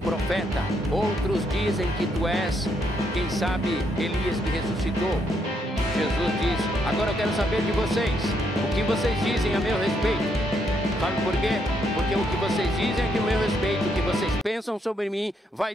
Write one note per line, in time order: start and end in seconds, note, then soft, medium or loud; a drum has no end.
0.00 0.14 E2 loud
0.00 0.17 C3 medium
0.00 0.18 G3 medium
0.05 snare loud
0.18 0.33 C2 medium
0.18 0.33 C3 medium
0.18 0.34 G3 medium
0.18 0.35 C4 loud
0.18 kick loud
0.18 snare medium
0.35 0.49 C2 medium
0.35 0.50 C3 medium
0.35 0.50 G3 medium
0.35 snare medium
0.50 0.66 G1 medium
0.50 0.67 G2 medium
0.50 0.67 D3 loud
0.50 0.67 G3 loud
0.50 kick loud
0.50 open hi-hat medium
0.68 0.82 G1 medium
0.68 0.82 G2 medium
0.68 0.82 D3 medium
0.68 snare medium
0.83 0.98 G1 medium
0.83 0.99 G2 medium
0.83 0.99 D3 medium
0.83 kick loud
0.83 open hi-hat medium
1.00 1.15 G1 medium
1.00 1.16 G2 medium
1.00 1.16 D3 medium
1.00 1.17 G3 medium
1.00 snare loud
1.17 1.45 B1 medium
1.17 1.32 G2 medium
1.17 1.32 D3 medium
1.17 kick loud
1.17 open hi-hat medium
1.33 1.48 G2 medium
1.33 1.49 D3 medium
1.33 snare loud
1.49 1.78 G1 medium
1.49 1.64 G2 medium
1.49 1.64 D3 loud
1.49 1.66 G3 loud
1.49 kick loud
1.49 open hi-hat medium
1.65 1.81 G2 medium
1.65 1.81 D3 medium
1.65 snare loud
1.82 2.10 G1 medium
1.82 1.97 G2 medium
1.82 1.97 D3 medium
1.82 1.99 G3 loud
1.82 kick loud
1.82 open hi-hat medium
1.98 2.13 G2 medium
1.98 2.14 D3 medium
1.98 snare loud
2.14 2.30 G1 medium
2.14 2.30 G2 medium
2.14 2.31 D3 medium
2.14 kick loud
2.14 open hi-hat medium
2.31 2.45 G1 medium
2.31 2.46 G2 medium
2.31 2.47 D3 medium
2.31 2.48 G3 medium
2.31 snare loud
2.47 2.76 C2 medium
2.47 2.63 G2 medium
2.47 2.63 D3 medium
2.47 kick loud
2.47 open hi-hat medium
2.64 2.80 G2 medium
2.64 2.80 D3 medium
2.64 snare loud
2.81 2.96 D2 medium
2.81 2.97 G2 medium
2.81 2.96 D3 medium
2.81 2.96 G3 loud
2.81 kick loud
2.81 open hi-hat medium
2.96 3.11 C2 medium
2.96 3.13 C3 medium
2.96 3.13 G3 medium
2.96 3.14 C4 medium
2.96 snare loud
3.14 3.28 C2 medium
3.14 3.29 C3 medium
3.14 3.30 G3 medium
3.14 3.31 C4 medium
3.14 kick loud
3.14 open hi-hat medium
3.30 3.44 C2 medium
3.30 3.45 C3 medium
3.30 3.46 G3 medium
3.30 snare loud
3.47 3.61 C2 medium
3.47 3.62 C3 medium
3.47 3.62 G3 medium
3.47 kick loud
3.47 open hi-hat medium
3.62 3.77 C2 medium
3.62 3.78 C3 medium
3.62 3.79 G3 medium
3.62 3.80 C4 medium
3.62 snare loud
3.79 4.07 E2 medium
3.79 3.95 C3 medium
3.79 3.95 G3 medium
3.79 kick loud
3.79 open hi-hat medium
3.96 4.11 C3 medium
3.96 4.11 G3 medium
3.96 snare loud
4.12 4.41 C2 medium
4.12 4.28 C3 medium
4.12 4.28 G3 loud
4.12 4.29 C4 loud
4.12 kick loud
4.12 open hi-hat medium
4.30 4.45 C3 medium
4.30 4.45 G3 medium
4.30 snare loud
4.46 4.73 C2 medium
4.46 4.61 C3 loud
4.46 4.62 G3 medium
4.46 4.62 C4 loud
4.46 kick loud
4.46 open hi-hat medium
4.63 4.77 C3 medium
4.63 4.77 G3 medium
4.63 snare loud
4.79 4.93 C2 medium
4.79 4.93 C3 medium
4.79 4.94 G3 medium
4.79 kick loud
4.79 open hi-hat medium
4.95 5.09 C2 medium
4.95 5.10 C3 medium
4.95 5.11 G3 medium
4.95 5.11 C4 medium
4.95 snare loud
5.12 5.39 E2 medium
5.12 5.26 C3 medium
5.12 5.26 G3 medium
5.12 kick loud
5.12 open hi-hat medium
5.27 5.42 C3 medium
5.27 5.43 G3 medium
5.27 snare loud
5.44 5.60 C3 medium
5.44 5.60 G3 loud
5.44 5.60 C4 loud
5.44 5.76 C4 medium
5.44 5.76 C5 medium
5.61 5.75 C3 medium
5.61 5.76 G3 medium
5.76 5.89 C2 medium
5.76 6.40 C3 medium
5.76 5.93 C3 loud
5.76 6.42 G3 loud
5.76 5.94 G3 loud
5.76 5.92 C4 loud
5.76 6.43 C4 loud
5.76 6.08 E4 medium
5.76 6.07 E5 loud
5.76 kick loud
5.76 crash loud
5.76 crash medium
5.92 6.05 C2 loud
5.92 6.09 C3 medium
5.92 6.10 G3 medium
5.92 6.10 C4 medium
5.92 snare loud
6.08 6.22 C2 medium
6.08 6.27 C3 loud
6.08 6.27 G3 medium
6.08 6.26 C4 loud
6.08 6.24 E4 medium
6.08 6.26 E5 medium
6.08 kick loud
6.08 crash medium
6.24 6.37 C2 medium
6.24 6.44 G3 medium
6.24 6.44 C4 loud
6.24 6.42 G4 medium
6.24 6.42 G5 loud
6.24 snare loud
6.29 6.43 C3 medium
6.41 6.67 C2 loud
6.41 6.90 C3 medium
6.41 6.60 C3 loud
6.41 6.93 G3 medium
6.41 6.60 G3 loud
6.41 6.92 C4 loud
6.41 6.74 E4 medium
6.41 6.73 E5 loud
6.41 kick loud
6.41 crash medium
6.45 6.58 C4 loud
6.59 6.75 C3 medium
6.59 6.77 G3 medium
6.59 6.76 C4 medium
6.59 snare loud
6.73 6.87 D2 medium
6.73 6.91 C3 medium
6.73 6.93 G3 medium
6.73 6.91 D4 medium
6.73 6.89 D5 medium
6.73 kick loud
6.73 crash medium
6.77 6.92 C4 loud
6.89 7.03 E1 medium
6.89 7.55 E2 medium
6.89 7.09 E2 medium
6.89 7.56 B2 medium
6.89 7.08 B2 loud
6.89 7.86 E4 medium
6.89 7.85 E5 medium
6.89 snare loud
6.94 7.55 E3 loud
6.94 7.08 E3 loud
7.00 kick medium
7.08 7.20 E1 medium
7.08 7.24 E2 medium
7.08 7.25 B2 medium
7.08 7.25 E3 loud
7.08 kick medium
7.08 crash medium
7.24 7.36 E1 loud
7.24 7.41 E2 medium
7.24 7.41 B2 loud
7.24 7.39 E3 medium
7.24 snare loud
7.40 7.53 E1 loud
7.40 7.55 E2 medium
7.40 7.55 B2 medium
7.40 7.56 E3 loud
7.40 kick loud
7.40 crash medium
7.56 7.69 E1 medium
7.56 7.72 E2 medium
7.56 7.71 B2 loud
7.56 8.22 B2 medium
7.56 8.21 E3 medium
7.56 7.71 E3 loud
7.56 snare loud
7.60 8.21 E2 medium
7.73 7.97 E1 loud
7.73 7.88 E2 medium
7.73 7.88 B2 loud
7.73 7.89 E3 loud
7.73 kick loud
7.73 crash medium
7.89 8.05 E2 medium
7.89 8.05 B2 medium
7.89 8.04 E3 loud
7.89 snare loud
8.05 8.19 F#1 loud
8.05 8.22 E2 medium
8.05 8.22 B2 medium
8.05 8.21 E3 loud
8.05 kick loud
8.05 crash medium
8.21 8.35 G1 medium
8.21 8.86 G2 medium
8.21 8.38 G2 loud
8.21 8.37 D3 loud
8.21 8.87 D3 loud
8.21 8.37 G3 loud
8.21 8.85 G3 loud
8.21 snare loud
8.31 kick medium
8.38 8.52 G1 loud
8.38 8.54 G2 medium
8.38 8.54 D3 loud
8.38 8.56 G3 loud
8.38 kick loud
8.38 crash medium
8.54 8.67 G1 medium
8.54 8.71 G2 medium
8.54 8.71 D3 medium
8.54 8.70 G3 loud
8.54 9.02 D4 medium
8.54 9.07 D5 medium
8.54 snare loud
8.71 8.84 G1 medium
8.71 8.86 G2 medium
8.71 8.88 D3 medium
8.71 8.88 G3 loud
8.71 kick loud
8.71 crash medium
8.86 9.00 G1 medium
8.86 9.03 G2 loud
8.86 9.53 G2 medium
8.86 9.53 D3 medium
8.86 9.03 D3 medium
8.86 9.52 G3 medium
8.86 9.02 G3 loud
8.86 snare loud
9.03 9.29 G1 loud
9.03 9.18 G2 loud
9.03 9.20 D3 loud
9.03 9.21 G3 loud
9.03 9.20 G4 medium
9.03 9.24 G5 medium
9.03 kick loud
9.03 crash medium
9.20 9.37 G2 medium
9.20 9.37 D3 medium
9.20 9.36 G3 medium
9.20 9.67 F#4 medium
9.20 snare loud
9.24 9.71 F#5 loud
9.37 9.61 E2 medium
9.37 9.51 G2 medium
9.37 9.52 D3 medium
9.37 9.53 G3 medium
9.37 kick loud
9.37 crash medium
9.52 9.68 G2 medium
9.52 9.68 D3 medium
9.52 9.69 G3 loud
9.52 snare loud
9.62 kick medium
9.68 9.82 D2 medium
9.68 10.32 D3 medium
9.68 9.87 D3 medium
9.68 9.86 A3 loud
9.68 10.33 A3 medium
9.68 9.85 D4 loud
9.68 kick loud
9.68 crash medium
9.72 10.35 D4 loud
9.72 10.17 E4 medium
9.72 10.23 E5 loud
9.86 9.98 D2 medium
9.86 10.01 D3 medium
9.86 10.01 A3 medium
9.86 10.02 D4 loud
9.86 snare loud
10.02 10.15 D2 medium
10.02 10.18 D3 medium
10.02 10.17 A3 loud
10.02 10.16 D4 loud
10.02 kick loud
10.02 crash medium
10.18 10.30 D2 medium
10.18 10.32 D3 medium
10.18 10.33 A3 medium
10.18 10.34 D4 loud
10.18 10.82 D4 medium
10.18 snare loud
10.23 10.83 D5 loud
10.33 10.59 D2 medium
10.33 10.98 D3 medium
10.33 10.49 D3 loud
10.33 10.49 A3 loud
10.33 10.99 A3 medium
10.33 10.48 D4 loud
10.33 11.00 D4 medium
10.33 kick loud
10.33 crash medium
10.49 10.65 D3 medium
10.49 10.66 A3 medium
10.49 10.67 D4 loud
10.49 snare loud
10.67 10.80 G2 medium
10.67 10.84 D3 medium
10.67 10.83 A3 medium
10.67 10.82 D4 loud
10.67 kick loud
10.67 crash medium
10.83 10.96 B1 medium
10.83 10.98 D3 medium
10.83 10.99 A3 medium
10.83 10.99 D4 medium
10.83 snare loud
10.92 kick loud
10.98 11.12 C2 loud
10.98 11.17 C3 medium
10.98 11.63 C3 loud
10.98 11.17 G3 loud
10.98 11.66 G3 loud
10.98 11.16 C4 loud
10.98 11.31 E4 medium
10.98 kick loud
10.98 crash medium
11.03 11.66 C4 loud
11.03 11.36 E5 loud
11.17 11.29 C2 medium
11.17 11.30 C3 medium
11.17 11.32 G3 medium
11.17 11.32 C4 loud
11.17 snare loud
11.32 11.45 C2 medium
11.32 11.49 C3 medium
11.32 11.48 G3 loud
11.32 11.47 C4 loud
11.32 11.65 G4 medium
11.32 kick loud
11.32 crash medium
11.37 11.68 G5 loud
11.49 11.62 C2 medium
11.49 11.66 C3 medium
11.49 11.67 G3 medium
11.49 11.67 C4 medium
11.49 snare loud
11.64 11.90 C2 loud
11.64 12.14 C3 medium
11.64 11.83 C3 loud
11.64 12.18 G3 medium
11.64 11.83 G3 loud
11.64 12.15 C4 medium
11.64 kick loud
11.64 crash medium
11.69 11.82 C4 loud
11.69 11.83 E4 medium
11.69 11.85 E5 loud
11.83 11.98 C3 medium
11.83 11.99 G3 medium
11.83 11.99 C4 medium
11.83 12.14 G4 medium
11.83 12.18 G5 loud
11.83 snare loud
11.98 12.11 C2 medium
11.98 12.15 C3 medium
11.98 12.18 G3 medium
11.98 12.15 C4 medium
11.98 kick loud
11.98 crash medium
12.14 12.26 E1 medium
12.14 12.80 E2 loud
12.14 12.33 E2 medium
12.14 12.80 B2 medium
12.14 12.32 B2 loud
12.14 12.32 A4 medium
12.14 snare loud
12.18 12.31 E3 loud
12.18 12.78 E3 loud
12.18 12.34 A5 loud
12.24 kick medium
12.32 12.44 E1 loud
12.32 12.48 E2 medium
12.32 12.50 B2 medium
12.32 12.50 E3 loud
12.32 12.48 A4 medium
12.32 kick loud
12.32 crash medium
12.36 12.51 A5 loud
12.46 12.59 E1 medium
12.46 12.65 E2 medium
12.46 12.79 G4 medium
12.46 snare loud
12.51 12.64 B2 medium
12.51 12.63 E3 loud
12.51 12.82 G5 loud
12.64 12.77 E1 medium
12.64 12.80 E2 medium
12.64 12.80 B2 medium
12.64 12.81 E3 loud
12.64 kick loud
12.64 crash medium
12.79 12.92 E1 medium
12.79 12.98 E2 medium
12.79 12.97 B2 medium
12.79 13.46 B2 medium
12.79 13.45 E3 medium
12.79 12.96 E3 medium
12.79 13.27 G4 medium
12.79 snare loud
12.83 13.44 E2 medium
12.83 13.33 G5 loud
12.97 13.21 E1 medium
12.97 13.13 E2 medium
12.97 13.13 B2 loud
12.97 13.14 E3 loud
12.97 kick loud
12.97 crash medium
13.14 13.32 E2 medium
13.14 13.32 B2 medium
13.14 13.31 E3 loud
13.14 snare loud
13.30 13.42 F#1 medium
13.30 13.46 E2 medium
13.30 13.46 B2 medium
13.30 13.47 E3 loud
13.30 13.62 B3 medium
13.30 13.66 B4 loud
13.30 kick loud
13.30 crash medium
13.44 13.58 G1 loud
13.44 14.10 G2 medium
13.44 13.63 G2 loud
13.44 13.62 D3 loud
13.44 14.11 D3 loud
13.44 14.09 G3 medium
13.44 13.62 G3 loud
13.44 snare loud
13.55 kick medium
13.63 13.75 G1 medium
13.63 13.79 G2 medium
13.63 13.80 D3 loud
13.63 13.80 G3 loud
13.63 13.94 D4 medium
13.63 13.97 D5 loud
13.63 kick loud
13.63 crash medium
13.80 13.91 G1 medium
13.80 13.96 G2 medium
13.80 13.95 D3 medium
13.80 13.94 G3 loud
13.80 snare loud
13.95 14.08 G1 loud
13.95 14.10 G2 medium
13.95 14.11 D3 medium
13.95 14.12 G3 loud
13.95 14.11 D4 medium
13.95 14.14 D5 medium
13.95 kick loud
13.95 crash medium
14.10 14.24 G1 medium
14.10 14.29 G2 medium
14.10 14.41 G2 medium
14.10 14.28 D3 medium
14.10 14.41 D3 medium
14.10 14.41 G3 medium
14.10 14.27 G3 medium
14.10 14.27 E4 medium
14.10 14.31 E5 loud
14.10 snare loud
14.28 14.41 G1 loud
14.28 14.41 G2 medium
14.28 14.41 D3 loud
14.28 14.41 G3 loud
14.28 14.41 D4 medium
14.28 14.41 D5 loud
14.28 kick loud
14.28 crash medium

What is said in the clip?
profeta, outros dizem que tu és, quem sabe, Elias que ressuscitou. E Jesus diz: Agora eu quero saber de vocês, o que vocês dizem a meu respeito. Sabe por quê? Porque o que vocês dizem a meu respeito, o que vocês pensam sobre mim, vai